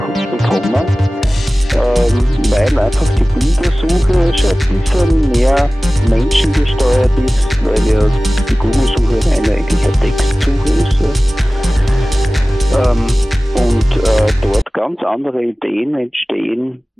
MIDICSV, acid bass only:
0, 0, Header, 1, 2, 480
1, 0, Start_track
1, 0, Key_signature, -2, "minor"
1, 0, Tempo, 483871
1, 1221, Time_signature, 4, 2, 24, 8
1, 14501, End_track
2, 0, Start_track
2, 0, Title_t, "Acid bass"
2, 0, Program_c, 0, 38
2, 149, Note_on_c, 0, 55, 73
2, 241, Note_off_c, 0, 55, 0
2, 388, Note_on_c, 0, 46, 76
2, 481, Note_off_c, 0, 46, 0
2, 501, Note_on_c, 0, 55, 75
2, 571, Note_off_c, 0, 55, 0
2, 628, Note_on_c, 0, 55, 75
2, 665, Note_off_c, 0, 55, 0
2, 741, Note_on_c, 0, 43, 83
2, 783, Note_off_c, 0, 43, 0
2, 868, Note_on_c, 0, 43, 97
2, 930, Note_off_c, 0, 43, 0
2, 982, Note_on_c, 0, 43, 101
2, 1051, Note_off_c, 0, 43, 0
2, 1222, Note_on_c, 0, 43, 85
2, 1326, Note_off_c, 0, 43, 0
2, 1349, Note_on_c, 0, 43, 105
2, 1386, Note_off_c, 0, 43, 0
2, 1462, Note_on_c, 0, 46, 99
2, 1503, Note_off_c, 0, 46, 0
2, 1702, Note_on_c, 0, 43, 84
2, 1771, Note_off_c, 0, 43, 0
2, 1942, Note_on_c, 0, 53, 80
2, 2011, Note_off_c, 0, 53, 0
2, 2069, Note_on_c, 0, 43, 101
2, 2162, Note_off_c, 0, 43, 0
2, 2182, Note_on_c, 0, 48, 82
2, 2309, Note_on_c, 0, 43, 102
2, 2324, Note_off_c, 0, 48, 0
2, 2346, Note_off_c, 0, 43, 0
2, 2548, Note_on_c, 0, 43, 100
2, 2641, Note_off_c, 0, 43, 0
2, 2661, Note_on_c, 0, 41, 82
2, 2766, Note_off_c, 0, 41, 0
2, 2789, Note_on_c, 0, 43, 76
2, 2850, Note_off_c, 0, 43, 0
2, 3028, Note_on_c, 0, 43, 104
2, 3121, Note_off_c, 0, 43, 0
2, 3268, Note_on_c, 0, 43, 100
2, 3305, Note_off_c, 0, 43, 0
2, 3381, Note_on_c, 0, 46, 99
2, 3423, Note_off_c, 0, 46, 0
2, 3621, Note_on_c, 0, 43, 81
2, 3691, Note_off_c, 0, 43, 0
2, 3861, Note_on_c, 0, 53, 80
2, 3931, Note_off_c, 0, 53, 0
2, 3988, Note_on_c, 0, 43, 102
2, 4081, Note_off_c, 0, 43, 0
2, 4101, Note_on_c, 0, 48, 81
2, 4228, Note_on_c, 0, 43, 103
2, 4243, Note_off_c, 0, 48, 0
2, 4265, Note_off_c, 0, 43, 0
2, 4468, Note_on_c, 0, 43, 99
2, 4561, Note_off_c, 0, 43, 0
2, 4581, Note_on_c, 0, 41, 83
2, 4686, Note_off_c, 0, 41, 0
2, 4709, Note_on_c, 0, 43, 79
2, 4770, Note_off_c, 0, 43, 0
2, 4948, Note_on_c, 0, 43, 103
2, 5041, Note_off_c, 0, 43, 0
2, 5061, Note_on_c, 0, 43, 84
2, 5166, Note_off_c, 0, 43, 0
2, 5188, Note_on_c, 0, 43, 104
2, 5225, Note_off_c, 0, 43, 0
2, 5301, Note_on_c, 0, 46, 97
2, 5343, Note_off_c, 0, 46, 0
2, 5541, Note_on_c, 0, 43, 85
2, 5611, Note_off_c, 0, 43, 0
2, 5781, Note_on_c, 0, 53, 76
2, 5851, Note_off_c, 0, 53, 0
2, 5908, Note_on_c, 0, 43, 104
2, 6001, Note_off_c, 0, 43, 0
2, 6021, Note_on_c, 0, 48, 84
2, 6148, Note_on_c, 0, 43, 98
2, 6163, Note_off_c, 0, 48, 0
2, 6185, Note_off_c, 0, 43, 0
2, 6388, Note_on_c, 0, 43, 101
2, 6481, Note_off_c, 0, 43, 0
2, 6501, Note_on_c, 0, 41, 88
2, 6606, Note_off_c, 0, 41, 0
2, 6628, Note_on_c, 0, 43, 76
2, 6690, Note_off_c, 0, 43, 0
2, 6868, Note_on_c, 0, 43, 102
2, 6961, Note_off_c, 0, 43, 0
2, 6981, Note_on_c, 0, 43, 85
2, 7086, Note_off_c, 0, 43, 0
2, 7108, Note_on_c, 0, 43, 104
2, 7145, Note_off_c, 0, 43, 0
2, 7221, Note_on_c, 0, 46, 98
2, 7263, Note_off_c, 0, 46, 0
2, 7460, Note_on_c, 0, 43, 80
2, 7531, Note_off_c, 0, 43, 0
2, 7700, Note_on_c, 0, 53, 75
2, 7771, Note_off_c, 0, 53, 0
2, 7828, Note_on_c, 0, 43, 102
2, 7921, Note_off_c, 0, 43, 0
2, 7941, Note_on_c, 0, 48, 83
2, 8068, Note_on_c, 0, 43, 104
2, 8083, Note_off_c, 0, 48, 0
2, 8105, Note_off_c, 0, 43, 0
2, 8181, Note_on_c, 0, 55, 79
2, 8251, Note_off_c, 0, 55, 0
2, 8308, Note_on_c, 0, 55, 80
2, 8345, Note_off_c, 0, 55, 0
2, 8421, Note_on_c, 0, 43, 85
2, 8463, Note_off_c, 0, 43, 0
2, 8549, Note_on_c, 0, 43, 103
2, 8610, Note_off_c, 0, 43, 0
2, 8661, Note_on_c, 0, 43, 102
2, 8731, Note_off_c, 0, 43, 0
2, 8902, Note_on_c, 0, 43, 86
2, 9006, Note_off_c, 0, 43, 0
2, 9028, Note_on_c, 0, 43, 106
2, 9065, Note_off_c, 0, 43, 0
2, 9141, Note_on_c, 0, 46, 101
2, 9183, Note_off_c, 0, 46, 0
2, 9381, Note_on_c, 0, 43, 81
2, 9451, Note_off_c, 0, 43, 0
2, 9621, Note_on_c, 0, 53, 79
2, 9691, Note_off_c, 0, 53, 0
2, 9749, Note_on_c, 0, 43, 99
2, 9842, Note_off_c, 0, 43, 0
2, 9862, Note_on_c, 0, 48, 82
2, 9989, Note_on_c, 0, 43, 101
2, 10004, Note_off_c, 0, 48, 0
2, 10026, Note_off_c, 0, 43, 0
2, 10229, Note_on_c, 0, 43, 100
2, 10321, Note_off_c, 0, 43, 0
2, 10341, Note_on_c, 0, 41, 85
2, 10446, Note_off_c, 0, 41, 0
2, 10468, Note_on_c, 0, 43, 75
2, 10530, Note_off_c, 0, 43, 0
2, 10709, Note_on_c, 0, 43, 103
2, 10801, Note_off_c, 0, 43, 0
2, 10821, Note_on_c, 0, 43, 87
2, 10926, Note_off_c, 0, 43, 0
2, 10949, Note_on_c, 0, 43, 106
2, 10986, Note_off_c, 0, 43, 0
2, 11061, Note_on_c, 0, 46, 102
2, 11103, Note_off_c, 0, 46, 0
2, 11301, Note_on_c, 0, 43, 79
2, 11371, Note_off_c, 0, 43, 0
2, 11541, Note_on_c, 0, 53, 78
2, 11611, Note_off_c, 0, 53, 0
2, 11668, Note_on_c, 0, 43, 101
2, 11761, Note_off_c, 0, 43, 0
2, 11781, Note_on_c, 0, 48, 86
2, 11908, Note_on_c, 0, 43, 101
2, 11923, Note_off_c, 0, 48, 0
2, 11945, Note_off_c, 0, 43, 0
2, 12149, Note_on_c, 0, 43, 105
2, 12241, Note_off_c, 0, 43, 0
2, 12261, Note_on_c, 0, 41, 86
2, 12366, Note_off_c, 0, 41, 0
2, 12388, Note_on_c, 0, 43, 75
2, 12450, Note_off_c, 0, 43, 0
2, 12628, Note_on_c, 0, 43, 101
2, 12721, Note_off_c, 0, 43, 0
2, 12741, Note_on_c, 0, 43, 86
2, 12846, Note_off_c, 0, 43, 0
2, 12868, Note_on_c, 0, 43, 108
2, 12905, Note_off_c, 0, 43, 0
2, 12981, Note_on_c, 0, 46, 102
2, 13023, Note_off_c, 0, 46, 0
2, 13221, Note_on_c, 0, 43, 79
2, 13291, Note_off_c, 0, 43, 0
2, 13461, Note_on_c, 0, 53, 77
2, 13531, Note_off_c, 0, 53, 0
2, 13588, Note_on_c, 0, 43, 102
2, 13681, Note_off_c, 0, 43, 0
2, 13700, Note_on_c, 0, 48, 84
2, 13828, Note_on_c, 0, 43, 102
2, 13843, Note_off_c, 0, 48, 0
2, 13865, Note_off_c, 0, 43, 0
2, 14068, Note_on_c, 0, 43, 105
2, 14161, Note_off_c, 0, 43, 0
2, 14308, Note_on_c, 0, 43, 77
2, 14370, Note_off_c, 0, 43, 0
2, 14501, End_track
0, 0, End_of_file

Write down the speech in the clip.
bekomme, ähm, weil einfach die Bildersuche schon ein bisschen mehr menschengesteuert ist, weil ja die Google-Suche rein eigentlich eine Textsuche ist. Ja. Ähm, und äh, dort ganz andere Ideen entstehen